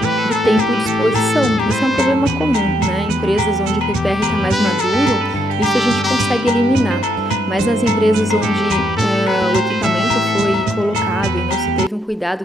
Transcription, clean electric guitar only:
0.03 G4
0.18 A4
0.46 G4
0.73 B4
0.86 A4
1.02 G4
1.30 A4
1.71 B4
1.98 A4
2.27 B4
2.41 B4
2.54 G4
2.82 A4
3.10 B4
3.38 G4
3.66 A4
3.81 B4
3.94 muted clean electric guitar stroke
4.22 B4
4.50 G4
4.65 A4
4.94 G4
5.21 B4
5.36 A4
5.50 G4
5.78 A4
6.19 B4
6.47 G4
6.75 B4
6.91 C5
7.04 A4
7.31 B4
7.59 C5
7.86 A4
8.14 B4
8.30 C5
8.44 A4
8.71 B4
8.99 muted clean electric guitar stroke
9.14 A4
9.42 G4
9.70 B4
9.83 A4
9.99 G4
10.27 A4
10.68 muted clean electric guitar stroke
10.95 A4
11.23 B4
11.37 B4
11.50 G4
11.78 A4

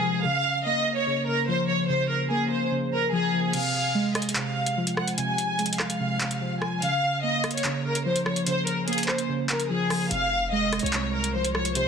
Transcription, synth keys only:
Already playing: C3 F3 G#3
0.04 F3
0.25 C#3
0.45 C#3
0.66 A#3
1.07 C#3
1.27 C#3
1.48 F3
1.68 F3
1.89 C#3
2.10 C#3
2.30 A#3
2.71 C#3
2.92 C#3
3.12 F3
3.33 F3
3.54 C3
3.74 C3
3.95 G#3
4.36 C3
4.56 C3
4.77 F3
4.97 F3
5.18 C3
5.38 C3
5.59 G#3
6.00 C3
6.20 C3
6.41 F3
6.61 F3
6.82 C#3
7.02 C#3
7.23 A#3
7.64 C#3
7.85 C#3
8.05 F3
8.26 F3
8.46 C#3
8.67 C#3
8.88 A#3
9.29 C#3
9.49 C#3
9.70 F3
9.90 F3
10.11 C3
10.31 C3
10.52 G#3
10.93 C3
11.14 C3
11.34 F3
11.55 F3
11.75 C3

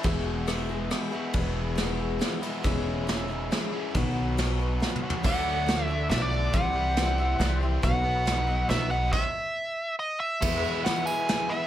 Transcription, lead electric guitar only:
5.26 F#5
5.85 E5
6.10 E5
6.22 D5
6.54 F#5
7.84 F#5
8.70 E5
8.91 F#5
9.12 E5
9.99 D#5
10.20 E5
10.85 F#5
11.06 G#5
11.50 E5

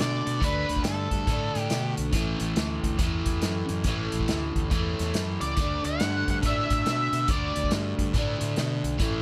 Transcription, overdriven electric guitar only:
Already playing: D3 A3 D4
0.41 D3 A3 D4
1.27 D3 A3 D4
2.12 A2 E3 A3
2.98 A2 E3 A3
3.84 A2 E3 A3
4.70 A2 E3
4.74 A3
5.56 D3 A3
5.60 D4
6.42 D3 A3
6.46 D4
7.28 D3 A3 D4
8.13 D3 A3
8.18 D4
8.99 A2 E3 A3

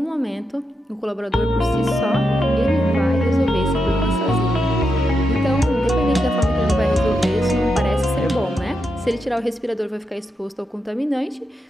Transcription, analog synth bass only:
1.33 A#1
1.73 C2
2.14 C#2
2.67 F2
3.47 F#1
3.88 G#1
4.28 A#1
4.82 C#2
5.35 G#1
5.62 B1
6.02 C#2
6.42 D#2
6.96 F#1
7.76 C#2
8.17 D#2
8.57 F2
9.11 G#1
9.64 C2

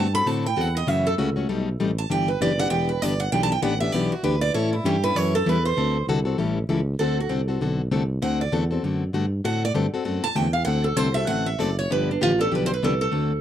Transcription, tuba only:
Already playing: G2
0.26 A2
0.58 E2
0.88 F#2
1.18 C#2
1.49 B1
1.80 A1
2.10 G1
2.40 F#1
2.70 E1
3.02 G1
3.32 B1
3.62 A1
3.93 B1
4.23 D2
4.53 A2
4.84 G2
5.16 F#2
5.46 E2
5.76 D2
6.07 C2
6.38 A1
6.68 C#2
6.99 D2
7.30 C2
7.61 B1
7.91 C2
8.22 D2
8.53 E2
8.83 F#2
9.14 G2
9.44 A2
9.75 G2
9.93 G2
10.05 F#2
10.23 F#2
10.36 E2
10.66 D2
10.97 C2
11.28 A1
11.59 F#1
11.90 G1
12.21 A1
12.52 B1
12.83 C2
13.12 D2

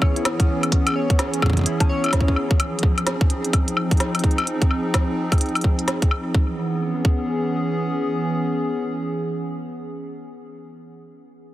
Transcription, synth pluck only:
0.02 C#5
0.16 E4
0.40 C#4
0.63 C#4
0.72 C#4
0.96 C#5
1.19 C#4
1.34 C#4
1.42 G#4
1.66 E4
1.80 C#4
1.89 C#5
2.04 E4
2.27 C#4
2.51 C#4

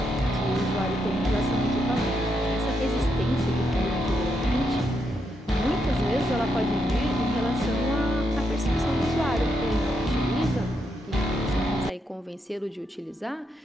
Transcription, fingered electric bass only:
Already playing: D1
0.19 B0
1.25 B0
1.98 A1
3.03 E1
3.73 D1
4.43 B0
4.80 B0
5.49 D1
5.85 B0
6.90 B0
7.61 A1
8.66 E1
9.36 D1
10.08 B0
10.43 B0
11.13 D1
11.49 B0

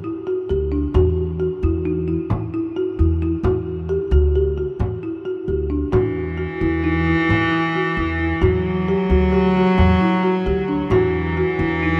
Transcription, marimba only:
0.04 E4
0.27 F#4
0.49 G4
0.72 D4
0.95 F#4
1.40 F#4
1.64 E4
1.85 D#4
2.08 E4
2.54 E4
2.76 F#4
2.99 E4
3.22 E4
3.45 F#4
3.89 G4
4.12 F#4
4.36 G4
4.58 F#4
5.03 E4
5.25 F#4
5.48 G4
5.70 D4
5.92 F#4
6.37 F#4
6.61 E4
6.84 D#4
7.06 E4
7.52 E4
7.76 F#4
7.97 E4
8.19 E4
8.42 F#4
8.88 G4
9.11 F#4
9.33 G4
9.57 F#4
10.01 E4
10.23 F#4
10.46 G4
10.68 D4
10.92 F#4
11.37 F#4
11.60 E4
11.83 D#4

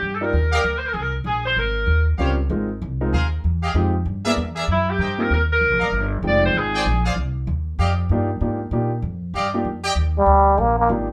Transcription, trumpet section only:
0.52 G4 D5 D#5 F5
2.18 G4 C5 C#5 F5
3.13 G#4 A#4 C5 F5
3.63 G4 G#4 D#5 F5
4.25 G#4 A#4 D5 E5
4.56 G#4 A#4 D5 E5
5.00 A#4 C5 D#5 G5
5.80 A#4 D5 D#5 F5
6.74 G#4 C5 D5 G5
7.04 G#4 C5 D5 F5
7.79 G4 D5 D#5 F5
9.35 G4 D5 D#5 F5
9.84 G4 D5 D#5 G5

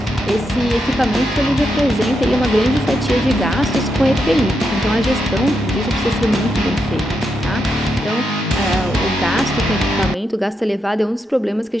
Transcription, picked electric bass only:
0.07 C#1
0.27 C#1
0.49 D#1
0.71 D1
1.13 G#1
1.36 C2
1.57 C#1
1.79 C#1
2.01 C#1
2.23 C#1
2.45 C#1
2.66 C#1
2.88 C#1
3.10 C#1
3.32 C#1
3.53 C#1
3.75 C#1
3.96 C#1
4.17 D#1
4.61 E1
4.83 B1
5.04 C#1
5.26 C#1
5.45 C#1
5.69 C#1
5.91 C#1
6.13 C#1
6.33 C#1
6.56 C#1
6.78 C#1
6.99 C#1
7.21 C#1
7.43 C#1
7.65 D1
8.51 C#1
8.74 C#1
8.95 F#1
9.38 D1
9.60 E1
9.81 G1
10.03 C#1

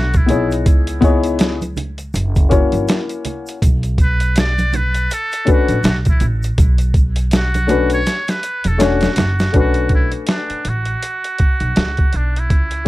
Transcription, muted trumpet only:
Already playing: F#4
0.17 E4
4.02 B4
4.39 D5
4.76 B4
5.13 A4
5.52 F#4
5.88 F#4
6.09 E4
7.36 F#4
7.93 C#5
8.30 B4
8.68 A4
8.83 F#4
9.59 F#4
9.95 E4
10.30 D4
10.69 F#4
12.16 D4
12.39 E4

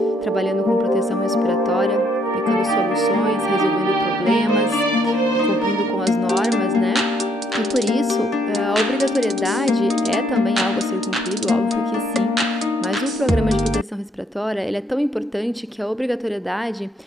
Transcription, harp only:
Already playing: A#3 D4
0.00 G4
0.66 A#3
0.88 G4
1.11 D4
1.33 A#3
1.78 G4
2.46 A#3
2.68 D#4
2.91 D4
3.14 A#3
3.59 D#4
4.26 A#3
4.49 D#4
4.72 D4
4.94 A#3
5.39 D#4
6.07 A#3
6.29 G4
6.52 D4
6.75 A#3
7.20 G4
7.87 A#3
8.10 G4
8.32 D4
8.55 A#3
9.00 G4
9.68 A#3
9.90 D#4
10.13 D4
10.36 A#3
10.81 D#4
11.48 A#3
11.71 D#4
11.94 D4
12.16 A#3
12.61 D#4
13.29 A#3
13.51 G4
13.74 D4

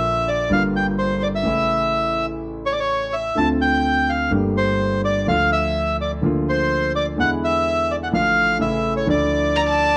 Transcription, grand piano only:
Already playing: A#1 A#2 D3 F3 A#3 F4
0.49 G1 G2 D3 G3 A#3 F4
1.43 A1 A2 C#3 E3 A3 E4
3.35 D2 D3 A3 C4
3.39 F4
4.30 G1 G2 D3 A3 A#3
4.34 G4
5.28 D2 D3 F3 A3 F4
6.23 D2 D3 F3 A#3 F4
7.16 E2 D3 E3 G#3 B3 E4
8.11 A1 A2 D3 F3 A3 F4
8.59 A1 A2 C#3 E3 A3 E4
9.06 D2 D3 F3 A3 E4

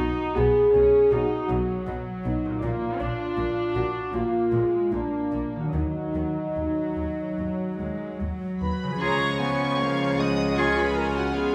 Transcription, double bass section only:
0.37 B1
0.75 B1
1.12 B1
1.50 B1
1.88 B1
2.26 B1
2.63 A#1
3.00 A#1
3.38 A#1
3.75 A#1
4.14 A#1
4.53 A#1
4.93 A#1
5.32 A#1
5.74 D#2
6.15 D#2
6.56 D#2
6.97 D#2
7.39 D#2
7.80 D#2
8.20 D#2
8.61 D#2
9.01 C#2

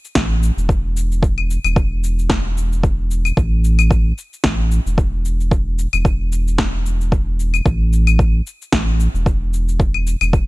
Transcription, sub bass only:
0.15 A1
0.57 E1
1.64 E1
3.37 A1
4.44 A1
4.86 E1
5.93 E1
7.66 A1
8.73 A1
9.14 E1
10.21 E1

